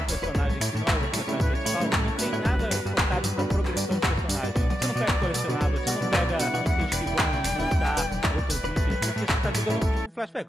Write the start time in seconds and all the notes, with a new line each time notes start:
Already playing: G3 E4 D5
0.08 E1 C#5, open hi-hat, tambourine
0.22 E1 B4, tambourine
0.34 A1 A3 G4 C#5, kick, tambourine
0.49 A3, tambourine, high conga
0.60 A2 E4, finger snap, open hi-hat, tambourine
0.75 A2 A3, tambourine
0.87 A1 A3, kick, clap, tambourine
1.01 A3, tambourine, low conga
1.13 A2 G3, finger snap, open hi-hat, tambourine, high conga
1.27 A2 C#3 G3 A3 E4, tambourine
1.39 A1 B4, kick, tambourine
1.54 C#5, tambourine
1.65 A2 E4, open hi-hat, tambourine
1.80 A2 C#3 G3 A3 E4, tambourine, high conga
1.92 A1 A3 A4, kick, clap, tambourine
2.08 tambourine
2.17 A2 D3 G3 B3 F#4 B4, open hi-hat, tambourine
2.33 A2 E4, tambourine
2.45 G1 G3 F#4 B4, kick, tambourine
2.59 G3, tambourine, high conga
2.71 G2 D4, finger snap, open hi-hat, tambourine
2.86 G2 G3, tambourine
2.98 G1 G3, kick, clap, tambourine
3.12 G3, tambourine, low conga
3.24 G2 F#3, open hi-hat, tambourine, high conga
3.37 G2 D3 G3 B3 F#4, tambourine
3.50 G1, kick, tambourine
3.64 G2 D3 G3 B3 F#4, clap, tambourine
3.76 G2 D4, open hi-hat, tambourine
3.90 G2, tambourine, high conga
4.03 G1 G3 F#5, kick, clap, tambourine
4.17 kick, tambourine
4.29 G2 D5, open hi-hat, tambourine
4.43 G2 D4, tambourine
4.55 B1 B3 D5, kick, tambourine
4.70 B3, tambourine, high conga
4.81 B2 F#4, finger snap, open hi-hat, tambourine
4.96 B2 B3, tambourine
5.08 B1 B3, kick, clap, tambourine
5.22 B3, tambourine, low conga
5.34 B2 A3, open hi-hat, tambourine, high conga
5.48 B2 D3 F#3 B3 F#4, tambourine
5.61 B1 C#5, kick, tambourine
5.76 tambourine
5.86 B2 F#4 D5, open hi-hat, tambourine
6.01 B2 D3 F#3 B3 F#4, tambourine, high conga
6.13 B1 B3, kick, clap, tambourine
6.29 tambourine
6.39 B2 D3 G3 B3 E4 F#5, open hi-hat, tambourine
6.54 B2 F#4, tambourine
6.65 E2 G3 E4 F#5, kick, tambourine
6.80 E4, tambourine, high conga
6.92 E1 B4 G5, finger snap, open hi-hat, tambourine
7.06 E1 E4, tambourine
7.18 E2 E4, kick, clap, tambourine
7.33 E4, tambourine, low conga
7.44 E1 D4, finger snap, open hi-hat, tambourine, high conga
7.58 E1 D3 G3 B3 E4, tambourine
7.71 E2, kick, tambourine
7.85 E1 D3 G3 B3 E4, clap, tambourine
7.97 E1 B4, open hi-hat, tambourine
8.11 E1, tambourine, high conga
8.24 E2 E4 D5, kick, clap, tambourine
8.38 kick, tambourine
8.49 E1 B4, open hi-hat, tambourine
8.64 E1 B4, tambourine
8.76 A1 A3 G4 C#5, kick, tambourine
8.90 A3, tambourine, high conga
9.01 A2 E4, finger snap, open hi-hat, tambourine
9.16 A2 A3, tambourine
9.29 A1 A3, kick, clap, tambourine
9.43 A3, tambourine, low conga
9.54 A2 G3, finger snap, open hi-hat, tambourine, high conga
9.69 A2 C#3 G3 A3 E4, tambourine
9.81 A1 A4, kick, tambourine
9.96 tambourine